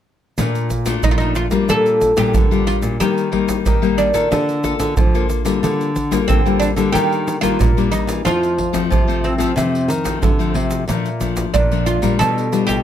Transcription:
0.38 nylon-string guitar A#2 A3 D4 F4, pandeiro, shaker, surdo
0.55 pandeiro, shaker
0.70 pandeiro, shaker, surdo
0.86 nylon-string guitar A3 D4 F4, pandeiro, shaker, surdo
1.03 nylon-string guitar A#2 F3, oud D#4, pandeiro, shaker, surdo
1.11 oud F4
1.18 nylon-string guitar A3 D4 F4, oud D#4, pandeiro, shaker
1.35 oud F4, pandeiro, shaker
1.51 nylon-string guitar G3 A#3 D4 F4, pandeiro, shaker, surdo
1.69 nylon-string guitar A#2, oud A4, pandeiro, shaker, surdo
1.86 pandeiro, shaker
2.01 pandeiro, shaker, surdo
2.17 nylon-string guitar A#2 G3 D4 F4, oud G4, pandeiro, shaker, surdo
2.34 nylon-string guitar A#2 D3, pandeiro, shaker, surdo
2.51 nylon-string guitar G3 D4 F4, pandeiro, shaker
2.67 oud F4, pandeiro
2.82 nylon-string guitar A#2, pandeiro, shaker
3.00 nylon-string guitar D#3 G3 A#3 D#4, oud G4, pandeiro, shaker, surdo
3.18 pandeiro, shaker
3.32 nylon-string guitar G3 A#3 D#4, pandeiro, surdo
3.48 pandeiro, shaker, surdo
3.65 nylon-string guitar A#2 D#3, pandeiro, shaker, surdo
3.82 nylon-string guitar G3 A#3 D#4, pandeiro, shaker
3.98 oud D4, pandeiro, shaker
4.14 nylon-string guitar D#3 A#3 F4 A4, pandeiro, shaker, surdo
4.31 nylon-string guitar D3, pandeiro, shaker, surdo
4.49 pandeiro, shaker
4.63 nylon-string guitar A#3 F4 A4, pandeiro, shaker, surdo
4.79 nylon-string guitar D3, pandeiro, shaker, surdo
4.97 nylon-string guitar D3 F3, pandeiro, shaker, surdo
5.15 nylon-string guitar A#3 F4 A4, pandeiro, shaker
5.30 pandeiro, shaker
5.45 nylon-string guitar D3 G3 A#3 F4, pandeiro, shaker
5.63 nylon-string guitar D3, pandeiro, shaker, surdo
5.81 pandeiro, shaker
5.96 pandeiro, shaker, surdo
6.11 nylon-string guitar G3 A#3 F4, pandeiro, shaker, surdo
6.28 nylon-string guitar D3, oud C4, pandeiro, shaker, surdo
6.46 nylon-string guitar G3 A#3 F4, pandeiro, shaker
6.60 oud D4, pandeiro, shaker
6.76 nylon-string guitar D3 G3 A#3 D4, pandeiro, shaker, surdo
6.92 nylon-string guitar D#3, oud G4, pandeiro, shaker, surdo
7.12 pandeiro, shaker
7.28 pandeiro, shaker
7.41 nylon-string guitar D#3 G3 A#3 D4, oud F4, pandeiro, shaker, surdo
7.59 nylon-string guitar A#2, pandeiro, shaker, surdo
7.77 nylon-string guitar G3 A#3 D4, pandeiro, shaker
7.92 oud D#4, pandeiro, shaker
8.07 nylon-string guitar E3, pandeiro, shaker
8.25 nylon-string guitar F2 F3 A3 C4, oud F4, pandeiro, shaker, surdo
8.43 pandeiro, shaker
8.58 pandeiro, surdo
8.73 nylon-string guitar F3 A3 C4, pandeiro, shaker, surdo
8.90 nylon-string guitar C3 F3, pandeiro, shaker, surdo
9.08 nylon-string guitar F3 A3 C4, pandeiro, shaker
9.24 oud C4, pandeiro
9.38 nylon-string guitar F3 A3 C4, pandeiro, shaker, surdo
9.56 nylon-string guitar F2 C3 F3 A3 C4, pandeiro, shaker, surdo
9.75 pandeiro, shaker
9.88 nylon-string guitar D#3, pandeiro, shaker
10.04 nylon-string guitar F3 A3 C4, pandeiro, shaker, surdo
10.22 nylon-string guitar C3 D3, pandeiro, shaker, surdo
10.39 nylon-string guitar F3 A3 C4, pandeiro, shaker
10.54 nylon-string guitar C3, pandeiro
10.71 pandeiro, shaker
10.88 nylon-string guitar A#2 F3 A3 D4, pandeiro, shaker, surdo
11.05 pandeiro, shaker
11.21 nylon-string guitar F3 A3 D4, pandeiro, shaker, surdo
11.37 pandeiro, shaker, surdo
11.54 nylon-string guitar F2 A#2, oud D4, pandeiro, shaker, surdo
11.71 nylon-string guitar F3 A3 D4, pandeiro, shaker
11.86 oud F4, pandeiro, shaker
12.02 nylon-string guitar A#2 G3 D4 F4, pandeiro, shaker, surdo
12.19 nylon-string guitar B2, oud A4, pandeiro, shaker, surdo
12.38 pandeiro, shaker
12.52 nylon-string guitar G3 D4 F4, pandeiro, shaker
12.67 nylon-string guitar B2, oud G4, pandeiro, shaker, surdo

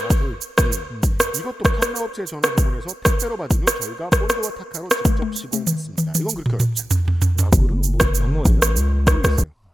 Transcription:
0.10 kick, shaker
0.41 shaker
0.58 kick, cross-stick, shaker
0.72 shaker
1.03 kick, shaker
1.20 cross-stick, shaker
1.34 shaker
1.65 kick, cross-stick, shaker
1.82 cross-stick, shaker
1.96 shaker
2.27 shaker
2.43 cross-stick, shaker
2.58 kick, shaker
2.89 shaker
3.05 kick, cross-stick, shaker
3.20 shaker
3.51 kick, shaker
3.67 cross-stick, shaker
3.82 shaker
4.12 kick, cross-stick, shaker
4.29 cross-stick, shaker
4.43 shaker
4.74 shaker
4.91 cross-stick, shaker
5.05 kick, high tom, shaker
5.22 high tom
5.36 shaker
5.53 high tom, shaker
5.67 mid tom, shaker
5.98 mid tom, shaker
6.15 mid tom, shaker
6.29 shaker
6.46 mid tom
6.60 mid tom, shaker
6.77 shaker
6.91 floor tom, shaker
7.08 floor tom
7.22 floor tom, shaker
7.38 floor tom, shaker
7.53 808-style bass F#1, kick, shaker
7.83 shaker
8.00 kick, cross-stick, shaker
8.15 shaker
8.45 808-style bass A1, kick, shaker
8.62 cross-stick, shaker
8.76 808-style bass C#2, shaker
9.07 kick, cross-stick, shaker
9.24 808-style bass C#2, cross-stick, shaker
9.38 808-style bass G#1, shaker

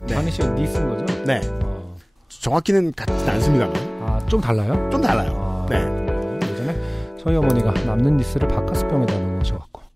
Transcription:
Already playing: upright piano F#3 C#4 E4 A4
0.08 fingered electric bass F#1, open hi-hat
0.39 fingered electric bass G1, upright piano G3 E4 A4 B4, kick, closed hi-hat
0.74 upright piano G3 E4 A4 B4, kick, closed hi-hat
1.08 cross-stick, snare, closed hi-hat
1.42 fingered electric bass A1, closed hi-hat
1.61 kick
3.07 fingered electric bass F#1, upright piano F#3 C#4 E4 A4, kick, crash
3.41 upright piano F#3 C#4 E4 A4, kick
3.75 cross-stick, snare
4.08 fingered electric bass A1, kick
4.28 kick
4.72 fingered electric bass F#1, upright piano F#3 C#4 E4 A4, kick
5.09 fingered electric bass F#1, cross-stick, snare
5.28 kick
5.42 fingered electric bass F#1
5.73 fingered electric bass G1, upright piano G3 E4 A4 B4, kick
6.07 upright piano G3 E4 A4 B4, kick
6.42 cross-stick, snare
6.75 fingered electric bass A1
7.28 kick
7.42 fingered electric bass G1, upright piano G3 E4 A4 B4
7.75 fingered electric bass G1, cross-stick, snare
8.08 fingered electric bass E1
8.40 fingered electric bass F#1, upright piano F#3 C#4 E4 A4, kick
8.74 upright piano F#3 C#4 E4 A4, kick
9.08 cross-stick, snare
9.41 fingered electric bass A1, kick

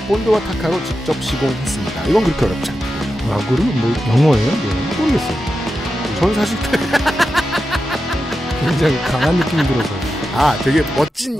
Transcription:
Already playing: distorted electric guitar C3 G3 C4, overdriven electric guitar E4 E5
0.14 picked electric bass C2, distorted electric guitar C3 G3, kick, open hi-hat
0.31 picked electric bass C2, distorted electric guitar C3 G3 C4, snare
0.52 picked electric bass C2, distorted electric guitar C3 G3 C4, kick, open hi-hat
0.71 picked electric bass C2, distorted electric guitar C3 G3 C4, snare
0.90 picked electric bass C2, distorted electric guitar C3 G3, kick, open hi-hat
1.09 picked electric bass C2, distorted electric guitar C3 G3, snare
1.27 picked electric bass C#2, distorted electric guitar C#3 G#3 C#4, kick, open hi-hat
1.33 overdriven electric guitar G#3 G#4
1.47 picked electric bass C#2, distorted electric guitar C#3 G#3, snare
1.66 picked electric bass C#2, distorted electric guitar C#3 G#3, overdriven electric guitar G#3 G#4, kick, open hi-hat
1.85 picked electric bass C#2, distorted electric guitar C#3 G#3 C#4, snare
2.04 picked electric bass C#2, distorted electric guitar C#3 G#3 C#4, overdriven electric guitar C#4 C#5, kick, open hi-hat
2.22 picked electric bass C#2, distorted electric guitar C#3 G#3 C#4, snare
2.41 picked electric bass C#2, distorted electric guitar C#3 G#3, kick, open hi-hat
2.61 picked electric bass G#1, distorted electric guitar C#3 G#3, snare
2.81 picked electric bass C#2, distorted electric guitar C#3 G#3 C#4, kick, open hi-hat
3.00 distorted electric guitar C#3 G#3, snare
3.19 picked electric bass C#2, distorted electric guitar C#3 G#3, kick, open hi-hat
3.38 picked electric bass C#2, distorted electric guitar C#3 G#3 C#4, snare
3.57 picked electric bass C#2, distorted electric guitar C#3 G#3 C#4, kick, snare
3.75 picked electric bass C#2, distorted electric guitar C#3 G#3 C#4
3.95 picked electric bass C#2, distorted electric guitar C#3 G#3, overdriven electric guitar B3 B4, kick, snare
4.13 distorted electric guitar C#3 G#3, picked electric bass C#3, snare
4.31 picked electric bass C#2, distorted electric guitar C#3 G#3 C#4 E4, overdriven electric guitar C#4 C#5, kick, crash
4.51 picked electric bass C#2, snare
4.71 picked electric bass D#2, kick, ride
4.88 picked electric bass E1, distorted electric guitar E2 B2 E3 G#3 B3 E4, snare
4.92 distorted electric guitar E3, overdriven electric guitar C#4 C#5
5.09 picked electric bass E1, kick, ride
5.13 overdriven electric guitar B3 B4
5.28 picked electric bass E1, overdriven electric guitar A#3, snare
5.32 overdriven electric guitar A#4
5.46 picked electric bass E1, distorted electric guitar E2 B2 E3, kick, ride
5.66 picked electric bass E1, overdriven electric guitar G#3 G#4, snare
5.76 kick
5.84 picked electric bass B1, distorted electric guitar B2 F#3 B3 D#4, overdriven electric guitar A#3 A#4, kick, ride
6.04 picked electric bass B1, overdriven electric guitar C#4 C#5, snare
6.23 picked electric bass F1, kick, ride
6.41 picked electric bass F#1, distorted electric guitar F#2 C#3 F#3 A#3 C#4, snare
6.61 picked electric bass F#1, kick, ride
6.80 picked electric bass F#1, snare
6.97 picked electric bass F#1, distorted electric guitar F#2 C#3 F#3, overdriven electric guitar D#4 D#5, kick, ride
7.18 picked electric bass F#1, snare
7.28 kick
7.35 picked electric bass C#2, distorted electric guitar C#3 G#3 C#4 E4, overdriven electric guitar E4 E5, kick, ride
7.56 picked electric bass C#2, snare
7.74 picked electric bass C#2, kick, ride
7.92 picked electric bass E1, distorted electric guitar E2 B2 E3 G#3 B3 E4, overdriven electric guitar E4 E5, snare
7.97 distorted electric guitar E3
8.12 picked electric bass E1, overdriven electric guitar C#4 C#5, kick, ride
8.31 picked electric bass E1, overdriven electric guitar B3 B4, snare
8.49 picked electric bass E1, distorted electric guitar E2 B2 E3, kick, ride
8.69 picked electric bass E1, overdriven electric guitar A#3 A#4, snare
8.79 kick
8.89 picked electric bass B1, distorted electric guitar B2 F#3 B3 D#4, overdriven electric guitar B3 B4, kick, ride
9.06 picked electric bass B1, overdriven electric guitar D#4 D#5, snare
9.27 picked electric bass B1, kick, ride
9.44 picked electric bass F#1, distorted electric guitar F#2 C#3 F#3 A#3, snare
9.48 distorted electric guitar C#4
9.64 picked electric bass F#1, kick, ride
9.83 picked electric bass F#1, snare
10.01 picked electric bass F#1, distorted electric guitar F#2 C#3 F#3, kick, snare
10.21 picked electric bass B1, snare
10.39 picked electric bass C#2, distorted electric guitar C#3 G#3 C#4 E4, overdriven electric guitar E4 E5, kick, crash
10.59 picked electric bass C#2, overdriven electric guitar E4 E5, snare
10.77 picked electric bass D#2, kick, ride
10.95 picked electric bass E1, distorted electric guitar E2 B2 E3 G#3 B3, overdriven electric guitar G#4 G#5, snare
10.99 distorted electric guitar E4

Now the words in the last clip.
본드와 타카로 직접 시공했습니다. 이건 그렇게 어렵지 않거든요. 라굴은 뭐 영어예요 뭐예요 모르겠어요. 라굴 전 사실 굉장히 강한 느낌이 들어서요 아 되게 멋진